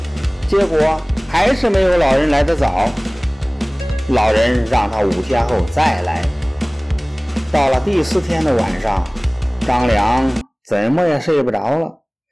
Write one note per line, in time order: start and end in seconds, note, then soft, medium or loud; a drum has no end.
0.00 0.22 D2 medium
0.04 ride medium
0.15 snare soft
0.23 1.63 F#1 loud
0.23 kick loud
0.23 ride medium
0.42 kick medium
0.42 ride medium
0.61 snare loud
0.61 ride medium
0.71 snare soft
0.80 snare loud
0.80 ride medium
0.90 snare soft
0.98 ride medium
1.09 kick medium
1.17 snare loud
1.17 ride medium
1.27 snare soft
1.36 ride medium
1.46 snare loud
1.46 ride medium
1.54 snare soft
1.65 ride medium
1.74 2.47 F#1 loud
1.74 kick loud
1.74 ride medium
1.92 ride medium
2.10 snare loud
2.10 ride medium
2.21 snare soft
2.30 ride medium
2.40 kick loud
2.48 2.69 A1 medium
2.48 ride medium
2.58 kick loud
2.67 3.03 F#1 medium
2.67 ride medium
2.78 snare soft
2.86 snare loud
2.86 ride medium
2.97 snare loud
2.97 ride medium
3.04 3.22 B1 medium
3.04 snare loud
3.04 ride medium
3.15 snare soft
3.23 4.63 C#2 loud
3.23 kick loud
3.23 ride medium
3.42 kick medium
3.42 ride medium
3.61 snare loud
3.61 ride medium
3.71 snare soft
3.79 3.86 C#5 medium
3.79 ride medium
3.89 3.96 C#5 medium
3.89 kick medium
3.98 ride medium
4.18 ride medium
4.27 4.33 B4 medium
4.27 snare soft
4.36 4.43 B4 medium
4.36 snare loud
4.36 ride medium
4.47 snare medium
4.55 kick loud
4.55 ride medium
4.65 snare medium
4.73 5.47 C#2 loud
4.73 kick loud
4.73 ride medium
4.93 ride medium
5.11 snare loud
5.11 ride medium
5.22 snare medium
5.29 5.68 G#4 medium
5.29 ride medium
5.40 kick medium
5.49 6.22 E2 medium
5.49 ride medium
5.59 kick loud
5.67 ride medium
5.78 snare soft
5.86 snare loud
5.86 ride medium
5.96 snare medium
6.04 ride medium
6.15 snare soft
6.23 7.63 D2 loud
6.23 kick loud
6.23 ride loud
6.42 kick medium
6.42 ride medium
6.61 snare loud
6.61 ride medium
6.71 snare soft
6.79 ride medium
6.90 kick loud
6.98 ride medium
7.18 ride medium
7.28 snare soft
7.36 snare loud
7.36 ride medium
7.46 snare medium
7.55 snare loud
7.55 ride medium
7.65 snare soft
7.73 8.47 D2 loud
7.73 kick loud
7.73 ride loud
7.93 ride medium
8.11 snare loud
8.11 ride medium
8.21 snare medium
8.29 snare loud
8.29 ride medium
8.39 snare loud
8.39 ride medium
8.48 8.67 F2 medium
8.48 ride medium
8.59 snare loud
8.59 ride medium
8.67 9.22 D1 loud
8.67 snare loud
8.67 ride medium
8.78 snare soft
8.87 ride medium
8.97 kick medium
9.06 ride medium
9.15 snare medium
9.24 10.41 B1 loud
9.24 kick loud
9.24 ride medium
9.42 kick loud
9.42 ride medium
9.61 snare loud
9.61 ride medium
9.72 snare soft
9.79 9.87 B4 medium
9.79 ride medium
9.90 9.96 B4 medium
9.90 kick loud
9.99 ride loud
10.17 ride medium
10.28 snare soft
10.36 snare loud
10.36 ride loud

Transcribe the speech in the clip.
结果还是没有老人来得早。老人让他五天后再来。到了第四天的晚上，张良怎么也睡不着了。